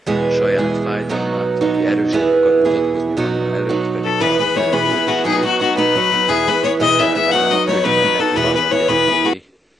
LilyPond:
<<
  \new Staff \with { instrumentName = "Fiddle" } { \time 6/8 \key e \major \tempo 4. = 116 r2. | r2. | r2. | r2 r8 a'8 |
b'8 b'8 cis''8 b'4 fis'8 | gis'8 fis'8 fis'8 b'4. | gis'8 b'8 cis''8 dis''8 e''8 e''8 | fis''8 dis''8 cis''8 b'4 a'8 |
b'8 b'8 cis''8 b'4 fis'8 | }
  \new Staff \with { instrumentName = "Steel-string acoustic guitar" } { \time 6/8 \key e \major <e, b, e gis b gis'>4. <e, b, e gis b gis'>4. | <b, fis b dis' fis'>4. <b, fis b dis' fis'>4. | <e, b, e b e' gis'>4. <e, b, e b e' gis'>4. | <b, fis b dis' fis'>4. <b, fis b dis' fis'>4. |
<e, b, e b e' gis'>8 <e b e' gis'>8 <e b e' gis'>8 <e, b, e b e' gis'>8 <e b e' gis'>8 <e b e' gis'>8 | <b, fis b dis' fis'>8 <fis b dis' fis'>8 <fis b dis' fis'>8 <b, fis b dis' fis'>8 <fis b dis' fis'>8 <fis b dis' fis'>8 | <e, b, e b e' gis'>8 <e b e' gis'>8 <e b e' gis'>8 <e, b, e b e' gis'>8 <e b e' gis'>8 <e b e' gis'>8 | <b, fis b dis' fis'>8 <fis b dis' fis'>8 <fis b dis' fis'>8 <b, fis b dis' fis'>8 <fis b dis' fis'>8 <fis b dis' fis'>8 |
<e, b, e b e' gis'>8 <e b e' gis'>8 <e b e' gis'>8 <e, b, e b e' gis'>8 <e b e' gis'>8 <e b e' gis'>8 | }
>>